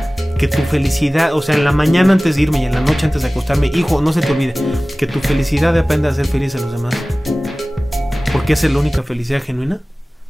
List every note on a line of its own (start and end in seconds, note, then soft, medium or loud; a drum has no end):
0.00 0.14 F1 loud
0.00 0.19 G#4 medium
0.00 0.52 C#5 loud
0.00 2.53 F5 medium
0.00 shaker soft
0.17 0.82 D#2 loud
0.17 0.49 G#4 medium
0.17 closed hi-hat medium
0.17 shaker medium
0.36 kick medium
0.51 0.84 C#5 loud
0.51 snare medium
0.51 closed hi-hat medium
0.51 shaker medium
0.70 shaker soft
0.85 1.01 A#1 loud
0.85 kick loud
0.85 closed hi-hat medium
0.85 shaker soft
1.19 1.83 G#4 medium
1.19 closed hi-hat medium
1.19 shaker medium
1.37 shaker soft
1.52 snare loud
1.52 closed hi-hat medium
1.52 shaker medium
1.69 kick medium
1.69 shaker soft
1.85 2.01 C#3 medium
1.85 2.01 F3 medium
1.85 2.01 G#3 medium
1.85 2.01 C4 medium
1.85 2.17 C#5 medium
1.85 closed hi-hat medium
1.85 shaker medium
2.04 snare soft
2.04 shaker soft
2.19 2.51 G#4 medium
2.19 closed hi-hat medium
2.19 shaker soft
2.38 kick medium
2.52 2.89 F1 medium
2.52 2.74 F5 medium
2.52 closed hi-hat medium
2.52 shaker loud
2.71 snare soft
2.71 shaker soft
2.86 3.17 C#2 medium
2.86 snare loud
2.86 closed hi-hat medium
2.86 shaker medium
3.05 kick medium
3.20 3.51 A#1 medium
3.20 open hi-hat medium
3.20 shaker medium
3.38 shaker soft
3.53 3.71 A#1 medium
3.53 4.19 G#4 medium
3.53 kick loud
3.53 closed hi-hat medium
3.53 shaker soft
3.73 snare soft
3.73 shaker soft
3.88 kick medium
3.88 closed hi-hat medium
3.88 shaker medium
4.06 closed hi-hat soft
4.06 shaker soft
4.21 4.42 C#5 loud
4.21 snare loud
4.21 closed hi-hat medium
4.21 shaker soft
4.40 shaker soft
4.55 4.70 C#3 medium
4.55 4.70 F3 medium
4.55 4.70 G#3 medium
4.55 4.70 C4 medium
4.55 5.20 G#4 medium
4.55 closed hi-hat medium
4.55 shaker medium
4.74 kick medium
4.74 shaker soft
4.89 closed hi-hat medium
4.89 shaker soft
5.09 snare soft
5.23 5.53 F1 loud
5.23 5.56 C#5 medium
5.23 snare loud
5.23 closed hi-hat medium
5.23 shaker medium
5.42 shaker soft
5.56 6.21 D#2 loud
5.56 5.89 G#5 medium
5.56 closed hi-hat medium
5.56 shaker soft
5.75 kick medium
5.90 6.23 G#4 medium
5.90 closed hi-hat medium
5.90 shaker medium
6.10 shaker soft
6.24 6.40 A#1 loud
6.24 kick loud
6.24 closed hi-hat medium
6.24 shaker medium
6.57 7.23 G#4 medium
6.57 closed hi-hat medium
6.57 shaker medium
6.77 shaker soft
6.91 snare loud
6.91 closed hi-hat medium
6.91 shaker soft
7.10 kick medium
7.10 shaker soft
7.25 7.40 C#3 medium
7.25 7.40 F3 medium
7.25 7.40 G#3 medium
7.25 7.41 C4 medium
7.25 7.57 C#5 medium
7.25 closed hi-hat medium
7.25 shaker medium
7.44 snare soft
7.44 shaker soft
7.59 7.90 G#4 medium
7.59 closed hi-hat medium
7.59 shaker soft
7.77 kick medium
7.92 8.28 F1 medium
7.92 8.13 F5 loud
7.92 closed hi-hat medium
7.92 shaker medium
8.12 snare soft
8.12 shaker soft
8.26 8.57 C#2 medium
8.26 snare loud
8.26 closed hi-hat medium
8.26 shaker medium
8.45 kick medium
8.59 8.90 A#1 medium
8.59 open hi-hat medium
8.59 shaker medium
8.78 shaker soft
8.93 8.98 A#1 medium
8.93 8.98 G#4 loud
8.93 kick loud
8.93 closed hi-hat medium
8.93 shaker soft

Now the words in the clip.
que tu felicidad, o sea, en la mañana antes de irme y en la noche antes de acostarme, hijo, no se te olvide, que tu felicidad depende de hacer feliz a los demás. Porque esa es la única felicidad genuina.